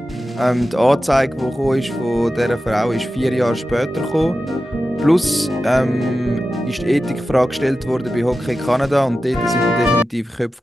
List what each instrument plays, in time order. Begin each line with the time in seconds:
Already playing: euphonium D3, woodwind section F4 F5
0.09 tuba A#2, concert bass drum, snare
0.22 euphonium D#3
0.34 french horn section F3 A#3 F4, euphonium G3, trumpet section A#4
0.48 euphonium F3
0.60 tuba F2, euphonium G3, concert bass drum, snare
0.72 euphonium G#3
0.86 french horn section F3 A#3 F4, euphonium A#3, trumpet section A#4
0.99 euphonium C4
1.10 tuba D#2, euphonium A#3, woodwind section G4 D#5, concert bass drum
1.38 french horn section G3 A#3 D#4, trumpet section A#4, snare
1.61 tuba A#1, euphonium G#3, concert bass drum
1.87 euphonium G3, french horn section G3 A#3 D#4, trumpet section A#4, snare
2.14 tuba D#2, euphonium A#3, concert bass drum
2.40 french horn section G3 A#3 D#4, euphonium G#3, trumpet section A#4, snare
2.66 tuba A#1, euphonium G3, concert bass drum
2.92 french horn section G3 A#3 D#4, trumpet section A#4, snare
3.17 tuba G1, euphonium D#3, woodwind section G4 D#5, concert bass drum
3.43 french horn section G3 A#3 D#4, trumpet section A#4, snare
3.68 tuba G1, euphonium G3, concert bass drum
3.95 french horn section G3 A#3 D#4, trumpet section A#4, snare
4.20 tuba G1, euphonium A#3, concert bass drum
4.46 french horn section G3 A#3 D#4, euphonium C4, trumpet section A#4, snare
4.70 tuba G1, euphonium A#3, concert bass drum
4.97 french horn section G3 A#3 D#4, trumpet section A#4, snare
5.22 tuba G#1, euphonium D4, woodwind section F4 D#5, concert bass drum
5.48 french horn section F3 C4 D#4, euphonium C4, trumpet section G#4, snare
5.74 tuba G#1, euphonium A#3, concert bass drum
5.99 french horn section F3 C4 D#4, euphonium G#3, trumpet section G#4, snare
6.24 tuba A#1, euphonium G3, woodwind section G4, concert bass drum
6.51 french horn section G3 A#3 D#4, trumpet section G4, snare
6.76 tuba A#1, euphonium F3, woodwind section G#4 D5, concert bass drum
7.03 french horn section G#3 A#3 D4, trumpet section A#4, snare
7.28 tuba D#2, euphonium D#3, woodwind section D#5, concert bass drum
7.54 french horn section G3 A#3 D#4, trumpet section A#4, snare
7.80 tuba A#1, concert bass drum
8.05 french horn section G3 A#3 D#4, trumpet section A#4, snare
8.31 tuba D#2, woodwind section G4, concert bass drum, snare
8.56 french horn section G3 A#3 D#4, trumpet section A#4
8.82 tuba A#1, concert bass drum, snare
9.07 french horn section G3 A#3 D#4, trumpet section A#4
9.32 tuba A#1, trombone section D3 A#3, trumpet section F4, woodwind section A#4 D5, concert bass drum, crash
9.59 french horn section F3 D4 F4, snare
9.83 tuba F2, euphonium D4, trumpet section D5, concert bass drum, snare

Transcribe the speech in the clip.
ähm, Die Anzeige, die ist von dieser Frau, ist vier Jahre später gekommen. Plus ähm, ist die Ethikfrage gestellt worden bei Hockey Kanada und dort sind definitiv Köpfe